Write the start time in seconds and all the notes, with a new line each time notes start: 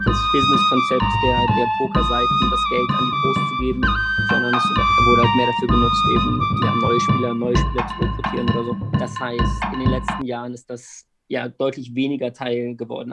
0.00 G6
0.06 D#6, taiko, taiko low-mid, taiko high, high woodblock
0.42 taiko low-mid, taiko high
0.53 taiko high, high woodblock
0.77 D6
0.91 taiko high
1.00 A#5, taiko, taiko low-mid, taiko high, high woodblock
1.13 taiko low-mid
1.25 taiko, taiko low-mid
1.37 taiko low-mid, taiko high
1.47 A5, taiko low-mid, taiko high, high woodblock
1.85 taiko high
1.94 D#6, taiko, taiko mid, taiko high, high woodblock
2.30 taiko mid, taiko high
2.42 taiko, taiko high, high woodblock
2.66 D6
2.78 taiko high
2.88 D#6, taiko mid, taiko high, high woodblock
3.01 taiko mid
3.12 D6, taiko mid
3.24 taiko mid, taiko high
3.36 taiko mid, taiko high, high woodblock
3.59 taiko
3.72 taiko high
3.83 G6, taiko, taiko low-mid, taiko high, high woodblock
3.88 D#6
3.95 G6
4.18 taiko low-mid, taiko high
4.29 taiko rim, taiko high, high woodblock
4.53 D#6, taiko rim
4.65 taiko high
4.76 D6, taiko, taiko low-mid, taiko high, high woodblock
4.89 taiko low-mid
4.99 taiko, taiko low-mid
5.11 taiko low-mid, taiko high
5.23 A#5, taiko low-mid, taiko high, high woodblock
5.59 taiko high
5.69 D#6, taiko, taiko low-mid, taiko mid, taiko high, high woodblock
5.82 taiko low-mid, taiko mid
5.93 taiko high
6.04 taiko low-mid, taiko mid, taiko high
6.14 taiko, taiko low-mid, taiko mid, taiko high, high woodblock
6.27 taiko low-mid, taiko mid
6.39 D6, taiko low-mid, taiko mid
6.50 taiko low-mid, taiko mid, taiko high
6.55 D#6
6.61 D6, taiko low-mid, taiko mid, taiko high, high woodblock
6.84 taiko low-mid, taiko mid
6.98 taiko high
7.08 taiko low-mid, taiko mid, taiko high, high woodblock
7.44 taiko high
7.54 taiko, taiko low-mid, taiko mid, taiko high, high woodblock
7.68 taiko high
7.78 taiko rim, taiko high
7.90 taiko high, high woodblock
8.01 taiko, taiko low-mid, taiko mid, taiko high, high woodblock
8.14 taiko high
8.24 taiko rim, taiko high, high woodblock
8.37 taiko high, high woodblock
8.47 taiko low-mid, taiko mid, taiko high, high woodblock
8.60 taiko high
8.72 taiko high
8.81 taiko low-mid, taiko mid, taiko high
8.93 taiko low-mid, taiko mid, taiko high, high woodblock
9.06 taiko high
9.16 high woodblock
9.30 taiko high
9.39 taiko, taiko low-mid, taiko mid, taiko high, high woodblock
9.52 taiko high
9.62 taiko rim, taiko high
9.74 taiko high, high woodblock
9.85 taiko, taiko low-mid, taiko mid, taiko high, high woodblock
9.99 taiko high
10.08 taiko rim, taiko high, high woodblock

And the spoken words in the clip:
des Business-Konzepts der, der Pokerseiten, das Geld an die Pros zu geben, sondern es wurde halt mehr dafür genutzt, eben ja, neue Spieler, neue Spieler zu rekrutieren oder so. Das heißt, in den letzten Jahren ist das ja deutlich weniger Teil geworden.